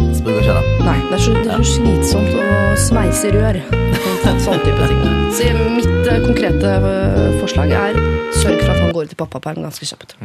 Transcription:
0.00 D#2 A#3 C4 F4 G4
0.28 C5
0.40 C2
0.53 G1
0.65 G#1
0.79 A#1 C4 C#4 F4 G#4
1.18 A#1
1.34 A#4
1.53 A4
1.58 C#2 A#4
1.84 D#2 A#3 C#4 F4 G4
2.11 F2 A#3 C#4 F4 G4 C5
2.41 C#5
2.50 G2
2.64 F1
2.77 G1
2.91 G#1 A#3 C4 D#4 G4 D5
3.30 G#1
3.71 A#1 A#4
4.23 A#1 A#3 C4 D4 G5
4.53 G#4
4.64 G1
4.77 A#1
4.90 C2
5.02 D2 G#3 C4 E4 F4 G#4
5.32 A#4
5.43 D2
5.84 F2 B4
6.09 G1 B3 D4 D#4 F4
6.22 B1
6.36 B3 D4 D#4 F4
6.49 D2
6.62 G2
6.75 G1
7.02 G1
7.16 F1 A#3 D#4 G4 G#4 C5
7.55 F2
7.70 A#4
7.95 D#2 A#4
8.35 D#2
8.48 A#3 D#4 G4 G#4 D5
8.61 C2
8.75 F2

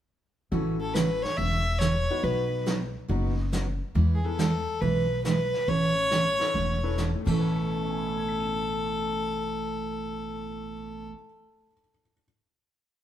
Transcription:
0.51 A1 C#3 E3 A3 C#4 E4 F#4 A4, brush sweep, kick
0.81 A4
0.94 C#3 E3 A3 C#4 F#4 B4, snare, hi-hat pedal
1.22 C#5, snare
1.37 E1 C#3 E3 A3 C#4 F#4 E5, brush sweep, kick
1.79 C#3 E3 A3 C#4 F#4 C#5, snare, hi-hat pedal
2.10 B3 D#4 F#4 B4
2.23 B1 B2 F#3 B3 D#4 F#4 B4, brush sweep, kick
2.66 B2 F#3 B3 D#4 F#4, snare, hi-hat pedal
3.08 F#1 B2 F#3 B3 D#4 F#4 B4, brush sweep, kick
3.52 B2 F#3 B3 D#4 F#4, snare, hi-hat pedal
3.95 E2 E3 G#3 B3 E4 G#4, brush sweep, kick
4.15 G#4
4.24 B3 E4 G#4 A4 B4
4.39 E3 G#3 B3 E4 G#4, snare, hi-hat pedal
4.81 B1 E3 G#3 B3 E4 G#4 B4, brush sweep, kick
5.24 E3 G#3 B3 E4 G#4 B4, snare, hi-hat pedal
5.54 snare
5.68 A1 B2 E3 A3 C#4 A4 C#5, brush sweep, kick
6.11 B2 E3 A3 C#4 A4, snare, hi-hat pedal
6.40 C#4 E4 A4 B4, snare
6.54 E1 B2 E3 A3 C#4 A4, brush sweep, kick
6.84 C#4 E4 A4 B4
6.98 B2 E3 A3 C#4 A4, snare, hi-hat pedal
7.14 A2
7.21 A3
7.25 A1 A2 B2 E3 A3 C#4 A4, kick, crash
7.33 E4
7.39 B4
7.83 E5
7.90 G#5
7.98 B5
8.07 E6
8.18 G#6
8.29 B6
8.40 E7

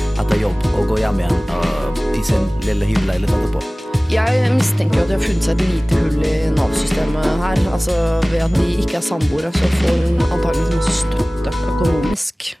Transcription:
Already playing: B3 D#4 F#4 G#4
0.00 G#1
0.15 closed hi-hat, shaker
0.31 snare, open hi-hat, shaker
0.49 shaker
0.63 B3 D#4 F#4 G#4, kick, open hi-hat, shaker
0.81 shaker
0.96 G#1, open hi-hat, shaker
1.14 shaker
1.29 B3 D#4 F#4 G#4, kick, open hi-hat, shaker
1.47 D#1, snare, shaker
1.62 snare, open hi-hat, shaker
1.81 shaker
1.95 B3 D#4 F#4 G#4, open hi-hat, shaker
2.13 shaker
2.28 G#1 B3 D#4 F#4 C#5, kick, open hi-hat, shaker
2.47 shaker
2.62 G#1, open hi-hat, triangle, shaker
2.80 shaker
2.95 snare, open hi-hat, shaker
3.13 closed hi-hat, shaker
3.26 B3 D#4, kick, open hi-hat, shaker
3.30 F#4 G#4
3.46 shaker
3.61 open hi-hat, shaker
3.78 closed hi-hat, shaker
3.94 D#2, kick, open hi-hat, shaker
4.12 closed hi-hat, shaker
4.27 G#2, open hi-hat, shaker
4.45 snare, shaker
4.59 snare, open hi-hat, shaker
4.77 shaker
4.90 A1 A3 C#4, kick, open hi-hat, shaker
4.94 E4 G#4
5.10 shaker
5.25 A1, open hi-hat, triangle, shaker
5.43 closed hi-hat, shaker
5.59 snare, open hi-hat, shaker
5.76 shaker
5.91 A3 C#4 E4 G#4, kick, open hi-hat, shaker
6.10 shaker
6.24 A1, open hi-hat, shaker
6.42 shaker
6.57 A3 C#4 E4 G#4, kick, open hi-hat, shaker
6.75 E1, snare, shaker
6.90 snare, open hi-hat, shaker
7.08 shaker
7.22 A3 C#4 E4 F#4, open hi-hat, shaker
7.41 shaker
7.55 A1 A3 C#4 E4 B4, kick, open hi-hat, shaker
7.74 shaker
7.89 A1, open hi-hat, triangle, shaker
8.06 shaker
8.22 snare, open hi-hat, shaker
8.40 closed hi-hat, triangle, shaker
8.53 A3 C#4, kick, open hi-hat, shaker
8.57 E4 G#4
8.73 shaker
8.88 open hi-hat, shaker
9.05 closed hi-hat, shaker
9.21 kick, open hi-hat, shaker
9.38 closed hi-hat, shaker
9.54 C#2, snare, open hi-hat, shaker
9.63 snare, open hi-hat
9.72 snare, open hi-hat, shaker
9.80 snare, open hi-hat
9.87 snare, open hi-hat, shaker
10.05 shaker
10.17 G#1 B3 D#4 B4, kick, open hi-hat, shaker
10.22 F#4 G#4
10.38 shaker
10.53 G#1, open hi-hat, triangle, shaker
10.71 A4, closed hi-hat, shaker
10.86 snare, open hi-hat, shaker
11.04 shaker
11.18 B3 D#4 F#4 G#4, kick, open hi-hat, shaker
11.36 shaker
11.52 G#1 B4, open hi-hat, shaker
11.70 shaker
11.84 B3 D#4 F#4 G#4, kick, open hi-hat, shaker
12.02 D#1 B4, snare, shaker

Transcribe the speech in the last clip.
etter jobb og går hjem igjen og, i sin lille hybelleilighet etterpå? Jeg mistenker jo at de har funnet seg et lite hull i Nav-systemet her. Altså Ved at de ikke er samboere, så får hun antageligvis masse støtte økonomisk.